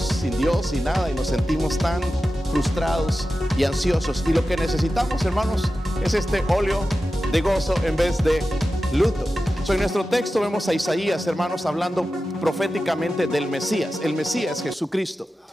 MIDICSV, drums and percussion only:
0, 0, Header, 1, 2, 480
1, 0, Start_track
1, 0, Tempo, 425532
1, 1561, Time_signature, 4, 2, 24, 8
1, 16622, End_track
2, 0, Start_track
2, 0, Title_t, "Drums"
2, 1, Note_on_c, 9, 42, 37
2, 114, Note_off_c, 9, 42, 0
2, 121, Note_on_c, 9, 38, 125
2, 121, Note_on_c, 9, 42, 91
2, 121, Note_on_c, 9, 76, 40
2, 122, Note_on_c, 9, 36, 125
2, 234, Note_off_c, 9, 36, 0
2, 234, Note_off_c, 9, 38, 0
2, 234, Note_off_c, 9, 42, 0
2, 234, Note_off_c, 9, 76, 0
2, 241, Note_on_c, 9, 42, 40
2, 354, Note_off_c, 9, 42, 0
2, 361, Note_on_c, 9, 46, 115
2, 474, Note_off_c, 9, 46, 0
2, 481, Note_on_c, 9, 42, 40
2, 481, Note_on_c, 9, 76, 78
2, 594, Note_off_c, 9, 42, 0
2, 594, Note_off_c, 9, 76, 0
2, 601, Note_on_c, 9, 42, 93
2, 602, Note_on_c, 9, 36, 127
2, 714, Note_off_c, 9, 36, 0
2, 714, Note_off_c, 9, 42, 0
2, 721, Note_on_c, 9, 42, 39
2, 721, Note_on_c, 9, 76, 39
2, 834, Note_off_c, 9, 42, 0
2, 834, Note_off_c, 9, 76, 0
2, 841, Note_on_c, 9, 46, 111
2, 954, Note_off_c, 9, 46, 0
2, 961, Note_on_c, 9, 42, 38
2, 1074, Note_off_c, 9, 42, 0
2, 1081, Note_on_c, 9, 38, 121
2, 1081, Note_on_c, 9, 42, 88
2, 1081, Note_on_c, 9, 76, 74
2, 1082, Note_on_c, 9, 36, 122
2, 1194, Note_off_c, 9, 36, 0
2, 1194, Note_off_c, 9, 38, 0
2, 1194, Note_off_c, 9, 42, 0
2, 1194, Note_off_c, 9, 76, 0
2, 1201, Note_on_c, 9, 42, 38
2, 1314, Note_off_c, 9, 42, 0
2, 1321, Note_on_c, 9, 46, 111
2, 1321, Note_on_c, 9, 76, 40
2, 1434, Note_off_c, 9, 46, 0
2, 1434, Note_off_c, 9, 76, 0
2, 1441, Note_on_c, 9, 42, 39
2, 1554, Note_off_c, 9, 42, 0
2, 1561, Note_on_c, 9, 36, 127
2, 1561, Note_on_c, 9, 42, 90
2, 1674, Note_off_c, 9, 36, 0
2, 1674, Note_off_c, 9, 42, 0
2, 1681, Note_on_c, 9, 42, 38
2, 1681, Note_on_c, 9, 76, 83
2, 1794, Note_off_c, 9, 42, 0
2, 1794, Note_off_c, 9, 76, 0
2, 1801, Note_on_c, 9, 46, 111
2, 1914, Note_off_c, 9, 46, 0
2, 1921, Note_on_c, 9, 42, 37
2, 1921, Note_on_c, 9, 76, 40
2, 2034, Note_off_c, 9, 42, 0
2, 2034, Note_off_c, 9, 76, 0
2, 2041, Note_on_c, 9, 38, 116
2, 2041, Note_on_c, 9, 42, 91
2, 2042, Note_on_c, 9, 36, 123
2, 2154, Note_off_c, 9, 36, 0
2, 2154, Note_off_c, 9, 38, 0
2, 2154, Note_off_c, 9, 42, 0
2, 2161, Note_on_c, 9, 42, 38
2, 2274, Note_off_c, 9, 42, 0
2, 2281, Note_on_c, 9, 46, 109
2, 2281, Note_on_c, 9, 76, 81
2, 2394, Note_off_c, 9, 46, 0
2, 2394, Note_off_c, 9, 76, 0
2, 2402, Note_on_c, 9, 42, 37
2, 2514, Note_off_c, 9, 42, 0
2, 2521, Note_on_c, 9, 42, 89
2, 2521, Note_on_c, 9, 76, 40
2, 2522, Note_on_c, 9, 36, 122
2, 2634, Note_off_c, 9, 36, 0
2, 2634, Note_off_c, 9, 42, 0
2, 2634, Note_off_c, 9, 76, 0
2, 2641, Note_on_c, 9, 42, 39
2, 2754, Note_off_c, 9, 42, 0
2, 2761, Note_on_c, 9, 46, 107
2, 2874, Note_off_c, 9, 46, 0
2, 2881, Note_on_c, 9, 42, 38
2, 2881, Note_on_c, 9, 76, 83
2, 2994, Note_off_c, 9, 42, 0
2, 2994, Note_off_c, 9, 76, 0
2, 3001, Note_on_c, 9, 36, 118
2, 3001, Note_on_c, 9, 38, 116
2, 3001, Note_on_c, 9, 42, 87
2, 3114, Note_off_c, 9, 36, 0
2, 3114, Note_off_c, 9, 38, 0
2, 3114, Note_off_c, 9, 42, 0
2, 3121, Note_on_c, 9, 42, 36
2, 3121, Note_on_c, 9, 76, 41
2, 3234, Note_off_c, 9, 42, 0
2, 3234, Note_off_c, 9, 76, 0
2, 3241, Note_on_c, 9, 46, 112
2, 3354, Note_off_c, 9, 46, 0
2, 3361, Note_on_c, 9, 42, 38
2, 3474, Note_off_c, 9, 42, 0
2, 3481, Note_on_c, 9, 36, 121
2, 3481, Note_on_c, 9, 42, 87
2, 3594, Note_off_c, 9, 36, 0
2, 3594, Note_off_c, 9, 42, 0
2, 3601, Note_on_c, 9, 42, 39
2, 3601, Note_on_c, 9, 76, 41
2, 3714, Note_off_c, 9, 42, 0
2, 3714, Note_off_c, 9, 76, 0
2, 3721, Note_on_c, 9, 46, 106
2, 3834, Note_off_c, 9, 46, 0
2, 3842, Note_on_c, 9, 42, 37
2, 3954, Note_off_c, 9, 42, 0
2, 3961, Note_on_c, 9, 36, 123
2, 3962, Note_on_c, 9, 38, 115
2, 3962, Note_on_c, 9, 42, 90
2, 3962, Note_on_c, 9, 76, 85
2, 4074, Note_off_c, 9, 36, 0
2, 4074, Note_off_c, 9, 38, 0
2, 4074, Note_off_c, 9, 42, 0
2, 4074, Note_off_c, 9, 76, 0
2, 4081, Note_on_c, 9, 42, 38
2, 4194, Note_off_c, 9, 42, 0
2, 4201, Note_on_c, 9, 46, 106
2, 4201, Note_on_c, 9, 76, 42
2, 4314, Note_off_c, 9, 46, 0
2, 4314, Note_off_c, 9, 76, 0
2, 4321, Note_on_c, 9, 42, 38
2, 4434, Note_off_c, 9, 42, 0
2, 4441, Note_on_c, 9, 36, 118
2, 4441, Note_on_c, 9, 42, 88
2, 4554, Note_off_c, 9, 36, 0
2, 4554, Note_off_c, 9, 42, 0
2, 4561, Note_on_c, 9, 42, 38
2, 4561, Note_on_c, 9, 76, 84
2, 4674, Note_off_c, 9, 42, 0
2, 4674, Note_off_c, 9, 76, 0
2, 4681, Note_on_c, 9, 46, 102
2, 4794, Note_off_c, 9, 46, 0
2, 4801, Note_on_c, 9, 42, 39
2, 4801, Note_on_c, 9, 76, 43
2, 4914, Note_off_c, 9, 42, 0
2, 4914, Note_off_c, 9, 76, 0
2, 4921, Note_on_c, 9, 36, 117
2, 4921, Note_on_c, 9, 38, 110
2, 4921, Note_on_c, 9, 42, 89
2, 5034, Note_off_c, 9, 36, 0
2, 5034, Note_off_c, 9, 38, 0
2, 5034, Note_off_c, 9, 42, 0
2, 5041, Note_on_c, 9, 42, 39
2, 5154, Note_off_c, 9, 42, 0
2, 5161, Note_on_c, 9, 46, 108
2, 5161, Note_on_c, 9, 76, 84
2, 5274, Note_off_c, 9, 46, 0
2, 5274, Note_off_c, 9, 76, 0
2, 5281, Note_on_c, 9, 42, 39
2, 5394, Note_off_c, 9, 42, 0
2, 5401, Note_on_c, 9, 36, 116
2, 5401, Note_on_c, 9, 42, 93
2, 5401, Note_on_c, 9, 76, 42
2, 5514, Note_off_c, 9, 36, 0
2, 5514, Note_off_c, 9, 42, 0
2, 5514, Note_off_c, 9, 76, 0
2, 5521, Note_on_c, 9, 42, 41
2, 5634, Note_off_c, 9, 42, 0
2, 5641, Note_on_c, 9, 46, 105
2, 5754, Note_off_c, 9, 46, 0
2, 5761, Note_on_c, 9, 42, 38
2, 5761, Note_on_c, 9, 76, 81
2, 5874, Note_off_c, 9, 42, 0
2, 5874, Note_off_c, 9, 76, 0
2, 5881, Note_on_c, 9, 36, 116
2, 5881, Note_on_c, 9, 38, 115
2, 5881, Note_on_c, 9, 42, 93
2, 5994, Note_off_c, 9, 36, 0
2, 5994, Note_off_c, 9, 38, 0
2, 5994, Note_off_c, 9, 42, 0
2, 6001, Note_on_c, 9, 42, 41
2, 6001, Note_on_c, 9, 76, 42
2, 6114, Note_off_c, 9, 42, 0
2, 6114, Note_off_c, 9, 76, 0
2, 6121, Note_on_c, 9, 46, 103
2, 6234, Note_off_c, 9, 46, 0
2, 6241, Note_on_c, 9, 42, 40
2, 6354, Note_off_c, 9, 42, 0
2, 6361, Note_on_c, 9, 36, 116
2, 6361, Note_on_c, 9, 42, 90
2, 6361, Note_on_c, 9, 76, 87
2, 6474, Note_off_c, 9, 36, 0
2, 6474, Note_off_c, 9, 42, 0
2, 6474, Note_off_c, 9, 76, 0
2, 6481, Note_on_c, 9, 42, 39
2, 6594, Note_off_c, 9, 42, 0
2, 6601, Note_on_c, 9, 46, 101
2, 6601, Note_on_c, 9, 76, 42
2, 6714, Note_off_c, 9, 46, 0
2, 6714, Note_off_c, 9, 76, 0
2, 6721, Note_on_c, 9, 42, 39
2, 6834, Note_off_c, 9, 42, 0
2, 6841, Note_on_c, 9, 36, 114
2, 6841, Note_on_c, 9, 38, 112
2, 6841, Note_on_c, 9, 42, 90
2, 6954, Note_off_c, 9, 36, 0
2, 6954, Note_off_c, 9, 38, 0
2, 6954, Note_off_c, 9, 42, 0
2, 6961, Note_on_c, 9, 42, 40
2, 6961, Note_on_c, 9, 76, 82
2, 7073, Note_off_c, 9, 42, 0
2, 7073, Note_off_c, 9, 76, 0
2, 7081, Note_on_c, 9, 46, 105
2, 7194, Note_off_c, 9, 46, 0
2, 7201, Note_on_c, 9, 42, 40
2, 7201, Note_on_c, 9, 76, 44
2, 7314, Note_off_c, 9, 42, 0
2, 7314, Note_off_c, 9, 76, 0
2, 7321, Note_on_c, 9, 42, 96
2, 7322, Note_on_c, 9, 36, 119
2, 7434, Note_off_c, 9, 36, 0
2, 7434, Note_off_c, 9, 42, 0
2, 7441, Note_on_c, 9, 42, 42
2, 7554, Note_off_c, 9, 42, 0
2, 7561, Note_on_c, 9, 46, 103
2, 7561, Note_on_c, 9, 76, 81
2, 7674, Note_off_c, 9, 46, 0
2, 7674, Note_off_c, 9, 76, 0
2, 7681, Note_on_c, 9, 42, 40
2, 7794, Note_off_c, 9, 42, 0
2, 7801, Note_on_c, 9, 36, 114
2, 7801, Note_on_c, 9, 38, 120
2, 7801, Note_on_c, 9, 42, 98
2, 7801, Note_on_c, 9, 76, 40
2, 7914, Note_off_c, 9, 36, 0
2, 7914, Note_off_c, 9, 38, 0
2, 7914, Note_off_c, 9, 42, 0
2, 7914, Note_off_c, 9, 76, 0
2, 7921, Note_on_c, 9, 42, 42
2, 8034, Note_off_c, 9, 42, 0
2, 8041, Note_on_c, 9, 46, 103
2, 8154, Note_off_c, 9, 46, 0
2, 8161, Note_on_c, 9, 42, 41
2, 8161, Note_on_c, 9, 76, 83
2, 8274, Note_off_c, 9, 42, 0
2, 8274, Note_off_c, 9, 76, 0
2, 8281, Note_on_c, 9, 36, 116
2, 8281, Note_on_c, 9, 42, 97
2, 8394, Note_off_c, 9, 36, 0
2, 8394, Note_off_c, 9, 42, 0
2, 8401, Note_on_c, 9, 42, 41
2, 8401, Note_on_c, 9, 76, 42
2, 8514, Note_off_c, 9, 42, 0
2, 8514, Note_off_c, 9, 76, 0
2, 8521, Note_on_c, 9, 46, 100
2, 8634, Note_off_c, 9, 46, 0
2, 8641, Note_on_c, 9, 42, 41
2, 8754, Note_off_c, 9, 42, 0
2, 8761, Note_on_c, 9, 36, 110
2, 8761, Note_on_c, 9, 38, 112
2, 8761, Note_on_c, 9, 42, 93
2, 8761, Note_on_c, 9, 76, 79
2, 8874, Note_off_c, 9, 36, 0
2, 8874, Note_off_c, 9, 38, 0
2, 8874, Note_off_c, 9, 42, 0
2, 8874, Note_off_c, 9, 76, 0
2, 8881, Note_on_c, 9, 42, 42
2, 8994, Note_off_c, 9, 42, 0
2, 9001, Note_on_c, 9, 46, 106
2, 9001, Note_on_c, 9, 76, 40
2, 9114, Note_off_c, 9, 46, 0
2, 9114, Note_off_c, 9, 76, 0
2, 9121, Note_on_c, 9, 42, 43
2, 9234, Note_off_c, 9, 42, 0
2, 9241, Note_on_c, 9, 36, 120
2, 9241, Note_on_c, 9, 42, 94
2, 9354, Note_off_c, 9, 36, 0
2, 9354, Note_off_c, 9, 42, 0
2, 9361, Note_on_c, 9, 42, 43
2, 9361, Note_on_c, 9, 76, 82
2, 9474, Note_off_c, 9, 42, 0
2, 9474, Note_off_c, 9, 76, 0
2, 9481, Note_on_c, 9, 46, 107
2, 9594, Note_off_c, 9, 46, 0
2, 9601, Note_on_c, 9, 42, 41
2, 9601, Note_on_c, 9, 76, 38
2, 9714, Note_off_c, 9, 42, 0
2, 9714, Note_off_c, 9, 76, 0
2, 9721, Note_on_c, 9, 36, 118
2, 9721, Note_on_c, 9, 38, 121
2, 9721, Note_on_c, 9, 42, 96
2, 9834, Note_off_c, 9, 36, 0
2, 9834, Note_off_c, 9, 38, 0
2, 9834, Note_off_c, 9, 42, 0
2, 9841, Note_on_c, 9, 42, 41
2, 9954, Note_off_c, 9, 42, 0
2, 9961, Note_on_c, 9, 46, 103
2, 9961, Note_on_c, 9, 76, 79
2, 10074, Note_off_c, 9, 46, 0
2, 10074, Note_off_c, 9, 76, 0
2, 10081, Note_on_c, 9, 42, 43
2, 10194, Note_off_c, 9, 42, 0
2, 10201, Note_on_c, 9, 42, 100
2, 10201, Note_on_c, 9, 76, 40
2, 10202, Note_on_c, 9, 36, 115
2, 10314, Note_off_c, 9, 36, 0
2, 10314, Note_off_c, 9, 42, 0
2, 10314, Note_off_c, 9, 76, 0
2, 10321, Note_on_c, 9, 42, 43
2, 10434, Note_off_c, 9, 42, 0
2, 10441, Note_on_c, 9, 46, 100
2, 10554, Note_off_c, 9, 46, 0
2, 10561, Note_on_c, 9, 42, 41
2, 10561, Note_on_c, 9, 76, 80
2, 10674, Note_off_c, 9, 42, 0
2, 10674, Note_off_c, 9, 76, 0
2, 10681, Note_on_c, 9, 38, 62
2, 10681, Note_on_c, 9, 42, 98
2, 10682, Note_on_c, 9, 36, 114
2, 10794, Note_off_c, 9, 36, 0
2, 10794, Note_off_c, 9, 38, 0
2, 10794, Note_off_c, 9, 42, 0
2, 10802, Note_on_c, 9, 38, 62
2, 10802, Note_on_c, 9, 42, 42
2, 10802, Note_on_c, 9, 76, 39
2, 10914, Note_off_c, 9, 38, 0
2, 10914, Note_off_c, 9, 42, 0
2, 10914, Note_off_c, 9, 76, 0
2, 10921, Note_on_c, 9, 46, 106
2, 11034, Note_off_c, 9, 46, 0
2, 11042, Note_on_c, 9, 38, 86
2, 11042, Note_on_c, 9, 42, 42
2, 11154, Note_off_c, 9, 38, 0
2, 11154, Note_off_c, 9, 42, 0
2, 16622, End_track
0, 0, End_of_file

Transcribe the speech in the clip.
sin Dios, sin nada, y nos sentimos tan frustrados y ansiosos. Y lo que necesitamos, hermanos, es este óleo de gozo en vez de luto. So, en nuestro texto vemos a Isaías, hermanos, hablando proféticamente del Mesías. El Mesías es Jesucristo.